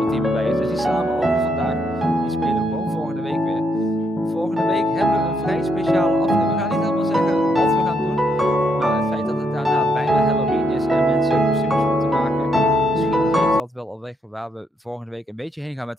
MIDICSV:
0, 0, Header, 1, 2, 480
1, 0, Start_track
1, 0, Key_signature, 3, "major"
1, 0, Tempo, 391134
1, 79, Time_signature, 3, 2, 24, 8
1, 2481, Tempo, 428266
1, 6801, Tempo, 421644
1, 11121, Tempo, 409277
1, 15728, End_track
2, 0, Start_track
2, 0, Title_t, "Upright piano"
2, 0, Program_c, 0, 0
2, 0, Control_c, 0, 64, 127
2, 83, Note_on_c, 0, 38, 60
2, 100, Control_c, 0, 64, 0
2, 273, Control_c, 0, 64, 127
2, 301, Note_on_c, 0, 73, 83
2, 541, Note_off_c, 0, 38, 0
2, 546, Note_off_c, 0, 73, 0
2, 551, Note_on_c, 0, 74, 66
2, 567, Note_on_c, 0, 54, 40
2, 569, Note_on_c, 0, 59, 41
2, 578, Note_on_c, 0, 62, 38
2, 953, Note_off_c, 0, 74, 0
2, 963, Note_on_c, 0, 80, 63
2, 999, Note_off_c, 0, 54, 0
2, 1000, Note_off_c, 0, 59, 0
2, 1004, Note_off_c, 0, 62, 0
2, 1040, Note_on_c, 0, 78, 92
2, 1044, Note_off_c, 0, 80, 0
2, 1058, Note_on_c, 0, 54, 44
2, 1067, Note_on_c, 0, 59, 40
2, 1067, Note_on_c, 0, 62, 48
2, 1474, Note_off_c, 0, 54, 0
2, 1478, Note_off_c, 0, 59, 0
2, 1479, Note_off_c, 0, 62, 0
2, 1499, Note_on_c, 0, 76, 93
2, 1511, Note_off_c, 0, 78, 0
2, 1518, Note_on_c, 0, 40, 65
2, 1531, Control_c, 0, 64, 0
2, 1758, Control_c, 0, 64, 127
2, 1966, Note_on_c, 0, 78, 71
2, 1970, Note_off_c, 0, 40, 0
2, 1974, Note_off_c, 0, 76, 0
2, 1989, Note_on_c, 0, 52, 34
2, 1990, Note_on_c, 0, 57, 35
2, 1998, Note_on_c, 0, 61, 37
2, 2437, Note_off_c, 0, 52, 0
2, 2437, Note_off_c, 0, 57, 0
2, 2441, Note_off_c, 0, 61, 0
2, 2469, Note_on_c, 0, 80, 83
2, 2474, Note_off_c, 0, 78, 0
2, 2485, Note_on_c, 0, 40, 54
2, 2489, Note_on_c, 0, 52, 39
2, 2494, Note_on_c, 0, 59, 36
2, 2501, Control_c, 0, 64, 0
2, 2502, Note_on_c, 0, 64, 39
2, 2661, Control_c, 0, 64, 127
2, 2911, Note_off_c, 0, 52, 0
2, 2914, Note_off_c, 0, 59, 0
2, 2914, Note_off_c, 0, 80, 0
2, 2918, Note_off_c, 0, 64, 0
2, 2930, Note_on_c, 0, 80, 84
2, 2940, Note_off_c, 0, 40, 0
2, 2947, Note_on_c, 0, 45, 50
2, 2977, Control_c, 0, 64, 0
2, 3197, Control_c, 0, 64, 127
2, 3413, Note_off_c, 0, 45, 0
2, 3423, Note_on_c, 0, 52, 32
2, 3430, Note_on_c, 0, 64, 36
2, 3431, Note_on_c, 0, 61, 29
2, 3880, Note_off_c, 0, 52, 0
2, 3883, Note_off_c, 0, 61, 0
2, 3883, Note_off_c, 0, 64, 0
2, 3912, Note_on_c, 0, 81, 56
2, 3917, Note_off_c, 0, 80, 0
2, 3928, Note_on_c, 0, 52, 33
2, 3934, Note_on_c, 0, 61, 37
2, 3939, Note_on_c, 0, 64, 41
2, 4362, Note_off_c, 0, 52, 0
2, 4365, Note_off_c, 0, 61, 0
2, 4367, Note_off_c, 0, 64, 0
2, 4413, Note_on_c, 0, 45, 46
2, 4430, Control_c, 0, 64, 0
2, 4654, Control_c, 0, 64, 127
2, 4865, Note_off_c, 0, 45, 0
2, 4878, Note_on_c, 0, 52, 28
2, 4883, Note_on_c, 0, 61, 30
2, 4888, Note_on_c, 0, 64, 36
2, 5308, Note_off_c, 0, 52, 0
2, 5311, Note_off_c, 0, 61, 0
2, 5313, Note_off_c, 0, 81, 0
2, 5314, Note_off_c, 0, 64, 0
2, 5330, Note_on_c, 0, 81, 76
2, 5344, Note_on_c, 0, 76, 54
2, 5347, Note_on_c, 0, 69, 55
2, 5352, Note_on_c, 0, 52, 37
2, 5356, Note_on_c, 0, 61, 34
2, 5356, Note_on_c, 0, 64, 36
2, 5793, Note_off_c, 0, 52, 0
2, 5795, Note_off_c, 0, 61, 0
2, 5795, Note_off_c, 0, 64, 0
2, 5800, Note_off_c, 0, 76, 0
2, 5801, Note_off_c, 0, 69, 0
2, 5825, Note_on_c, 0, 80, 89
2, 5827, Note_off_c, 0, 81, 0
2, 5833, Note_on_c, 0, 76, 66
2, 5835, Note_on_c, 0, 68, 64
2, 5841, Note_on_c, 0, 37, 53
2, 5859, Control_c, 0, 64, 0
2, 6066, Control_c, 0, 64, 127
2, 6278, Note_off_c, 0, 76, 0
2, 6280, Note_off_c, 0, 68, 0
2, 6302, Note_off_c, 0, 37, 0
2, 6308, Note_off_c, 0, 80, 0
2, 6310, Note_on_c, 0, 78, 64
2, 6323, Note_on_c, 0, 66, 53
2, 6327, Note_on_c, 0, 52, 38
2, 6331, Note_on_c, 0, 61, 33
2, 6336, Note_on_c, 0, 64, 38
2, 6763, Note_off_c, 0, 52, 0
2, 6765, Note_off_c, 0, 61, 0
2, 6768, Note_off_c, 0, 64, 0
2, 6772, Note_off_c, 0, 66, 0
2, 6789, Note_on_c, 0, 76, 78
2, 6800, Note_off_c, 0, 78, 0
2, 6801, Note_on_c, 0, 64, 61
2, 6803, Note_on_c, 0, 73, 62
2, 6809, Note_on_c, 0, 52, 48
2, 6810, Note_on_c, 0, 61, 43
2, 7242, Note_off_c, 0, 52, 0
2, 7243, Note_off_c, 0, 61, 0
2, 7250, Note_off_c, 0, 64, 0
2, 7251, Note_off_c, 0, 73, 0
2, 7264, Note_off_c, 0, 76, 0
2, 7264, Note_on_c, 0, 80, 91
2, 7281, Note_on_c, 0, 68, 64
2, 7281, Note_on_c, 0, 76, 72
2, 7283, Note_on_c, 0, 44, 58
2, 7303, Control_c, 0, 64, 0
2, 7491, Control_c, 0, 64, 127
2, 7723, Note_off_c, 0, 68, 0
2, 7723, Note_off_c, 0, 76, 0
2, 7743, Note_off_c, 0, 44, 0
2, 7743, Note_off_c, 0, 80, 0
2, 7749, Note_on_c, 0, 85, 70
2, 7760, Note_on_c, 0, 80, 61
2, 7762, Note_on_c, 0, 73, 58
2, 7766, Note_on_c, 0, 52, 39
2, 7767, Note_on_c, 0, 61, 36
2, 7773, Note_on_c, 0, 64, 42
2, 8211, Note_off_c, 0, 52, 0
2, 8212, Note_off_c, 0, 61, 0
2, 8214, Note_off_c, 0, 64, 0
2, 8219, Note_off_c, 0, 80, 0
2, 8220, Note_off_c, 0, 73, 0
2, 8242, Note_on_c, 0, 83, 92
2, 8248, Note_off_c, 0, 85, 0
2, 8251, Note_on_c, 0, 71, 73
2, 8256, Note_on_c, 0, 52, 43
2, 8266, Note_on_c, 0, 61, 45
2, 8269, Note_on_c, 0, 64, 50
2, 8686, Note_off_c, 0, 52, 0
2, 8691, Note_off_c, 0, 61, 0
2, 8693, Note_off_c, 0, 64, 0
2, 8696, Note_off_c, 0, 71, 0
2, 8712, Note_on_c, 0, 81, 96
2, 8725, Note_off_c, 0, 83, 0
2, 8727, Note_on_c, 0, 78, 69
2, 8728, Note_on_c, 0, 69, 64
2, 8731, Note_on_c, 0, 38, 53
2, 8749, Control_c, 0, 64, 0
2, 8937, Control_c, 0, 64, 127
2, 9184, Note_off_c, 0, 38, 0
2, 9193, Note_on_c, 0, 50, 39
2, 9199, Note_on_c, 0, 57, 38
2, 9203, Note_on_c, 0, 66, 46
2, 9394, Note_off_c, 0, 69, 0
2, 9394, Note_off_c, 0, 78, 0
2, 9421, Note_on_c, 0, 83, 82
2, 9432, Note_off_c, 0, 81, 0
2, 9432, Note_on_c, 0, 71, 63
2, 9639, Note_off_c, 0, 50, 0
2, 9642, Note_off_c, 0, 57, 0
2, 9644, Note_off_c, 0, 66, 0
2, 9665, Note_off_c, 0, 71, 0
2, 9665, Note_on_c, 0, 85, 94
2, 9677, Note_off_c, 0, 83, 0
2, 9681, Note_on_c, 0, 73, 68
2, 9687, Note_on_c, 0, 50, 46
2, 9689, Note_on_c, 0, 57, 45
2, 9691, Note_on_c, 0, 66, 53
2, 10117, Note_off_c, 0, 50, 0
2, 10118, Note_off_c, 0, 57, 0
2, 10119, Note_off_c, 0, 66, 0
2, 10126, Note_off_c, 0, 73, 0
2, 10151, Note_on_c, 0, 86, 93
2, 10152, Note_off_c, 0, 85, 0
2, 10163, Note_on_c, 0, 81, 73
2, 10166, Note_on_c, 0, 74, 68
2, 10170, Note_on_c, 0, 45, 56
2, 10186, Control_c, 0, 64, 0
2, 10340, Control_c, 0, 64, 127
2, 10622, Note_off_c, 0, 45, 0
2, 10632, Note_on_c, 0, 57, 39
2, 10633, Note_on_c, 0, 50, 38
2, 10638, Note_on_c, 0, 66, 42
2, 10832, Note_off_c, 0, 81, 0
2, 10833, Note_off_c, 0, 74, 0
2, 10871, Note_off_c, 0, 86, 0
2, 11078, Note_off_c, 0, 57, 0
2, 11079, Note_off_c, 0, 50, 0
2, 11081, Note_off_c, 0, 66, 0
2, 11098, Note_on_c, 0, 81, 96
2, 11112, Note_on_c, 0, 78, 70
2, 11114, Note_on_c, 0, 69, 63
2, 11119, Note_on_c, 0, 50, 43
2, 11124, Note_on_c, 0, 57, 45
2, 11125, Note_on_c, 0, 66, 46
2, 11562, Note_off_c, 0, 50, 0
2, 11565, Note_off_c, 0, 57, 0
2, 11565, Note_off_c, 0, 66, 0
2, 11571, Note_off_c, 0, 78, 0
2, 11572, Note_off_c, 0, 69, 0
2, 11593, Note_on_c, 0, 80, 94
2, 11599, Note_off_c, 0, 81, 0
2, 11608, Note_on_c, 0, 76, 73
2, 11609, Note_on_c, 0, 68, 67
2, 11615, Note_on_c, 0, 38, 63
2, 11633, Control_c, 0, 64, 0
2, 11815, Control_c, 0, 64, 127
2, 12053, Note_off_c, 0, 76, 0
2, 12054, Note_off_c, 0, 68, 0
2, 12069, Note_on_c, 0, 78, 77
2, 12076, Note_off_c, 0, 38, 0
2, 12079, Note_off_c, 0, 80, 0
2, 12079, Note_on_c, 0, 66, 57
2, 12089, Note_on_c, 0, 50, 37
2, 12090, Note_on_c, 0, 59, 38
2, 12094, Note_on_c, 0, 64, 43
2, 12534, Note_off_c, 0, 50, 0
2, 12534, Note_off_c, 0, 59, 0
2, 12536, Note_off_c, 0, 64, 0
2, 12541, Note_off_c, 0, 66, 0
2, 12560, Note_on_c, 0, 76, 85
2, 12571, Note_off_c, 0, 78, 0
2, 12575, Note_on_c, 0, 64, 60
2, 12577, Note_on_c, 0, 71, 66
2, 12579, Note_on_c, 0, 50, 43
2, 12582, Note_on_c, 0, 59, 50
2, 13009, Note_off_c, 0, 50, 0
2, 13010, Note_off_c, 0, 59, 0
2, 13020, Note_off_c, 0, 64, 0
2, 13021, Note_off_c, 0, 71, 0
2, 13031, Note_off_c, 0, 76, 0
2, 13038, Note_on_c, 0, 80, 96
2, 13049, Note_on_c, 0, 76, 77
2, 13051, Note_on_c, 0, 68, 72
2, 13056, Note_on_c, 0, 38, 58
2, 13075, Control_c, 0, 64, 0
2, 13306, Control_c, 0, 64, 127
2, 13492, Note_off_c, 0, 76, 0
2, 13493, Note_off_c, 0, 68, 0
2, 13502, Note_off_c, 0, 80, 0
2, 13508, Note_on_c, 0, 85, 90
2, 13515, Note_off_c, 0, 38, 0
2, 13520, Note_on_c, 0, 73, 67
2, 13520, Note_on_c, 0, 80, 69
2, 13526, Note_on_c, 0, 50, 42
2, 13529, Note_on_c, 0, 59, 41
2, 13534, Note_on_c, 0, 64, 41
2, 13966, Note_off_c, 0, 50, 0
2, 13968, Note_off_c, 0, 59, 0
2, 13970, Note_off_c, 0, 64, 0
2, 13976, Note_off_c, 0, 73, 0
2, 13976, Note_off_c, 0, 80, 0
2, 13995, Note_on_c, 0, 83, 81
2, 14004, Note_off_c, 0, 85, 0
2, 14004, Note_on_c, 0, 80, 62
2, 14007, Note_on_c, 0, 71, 65
2, 14011, Note_on_c, 0, 50, 49
2, 14016, Note_on_c, 0, 59, 45
2, 14021, Note_on_c, 0, 64, 47
2, 14442, Note_off_c, 0, 50, 0
2, 14445, Note_off_c, 0, 59, 0
2, 14447, Note_off_c, 0, 64, 0
2, 14452, Note_off_c, 0, 80, 0
2, 14454, Note_off_c, 0, 71, 0
2, 14474, Note_on_c, 0, 81, 103
2, 14481, Note_off_c, 0, 83, 0
2, 14486, Note_on_c, 0, 69, 77
2, 14490, Note_on_c, 0, 76, 72
2, 14493, Note_on_c, 0, 37, 62
2, 14510, Control_c, 0, 64, 0
2, 14738, Control_c, 0, 64, 127
2, 14947, Note_off_c, 0, 37, 0
2, 14963, Note_on_c, 0, 52, 36
2, 14965, Note_on_c, 0, 57, 42
2, 14969, Note_on_c, 0, 64, 44
2, 15150, Note_off_c, 0, 69, 0
2, 15152, Note_off_c, 0, 76, 0
2, 15177, Note_on_c, 0, 83, 90
2, 15190, Note_on_c, 0, 71, 72
2, 15191, Note_off_c, 0, 81, 0
2, 15396, Note_off_c, 0, 52, 0
2, 15397, Note_off_c, 0, 57, 0
2, 15399, Note_off_c, 0, 64, 0
2, 15420, Note_off_c, 0, 71, 0
2, 15425, Note_on_c, 0, 85, 106
2, 15430, Note_off_c, 0, 83, 0
2, 15440, Note_on_c, 0, 73, 76
2, 15442, Note_on_c, 0, 81, 74
2, 15443, Note_on_c, 0, 52, 52
2, 15446, Note_on_c, 0, 57, 50
2, 15455, Note_on_c, 0, 64, 52
2, 15728, Note_off_c, 0, 52, 0
2, 15728, Note_off_c, 0, 57, 0
2, 15728, Note_off_c, 0, 64, 0
2, 15728, Note_off_c, 0, 73, 0
2, 15728, Note_off_c, 0, 81, 0
2, 15728, Note_off_c, 0, 85, 0
2, 15728, End_track
0, 0, End_of_file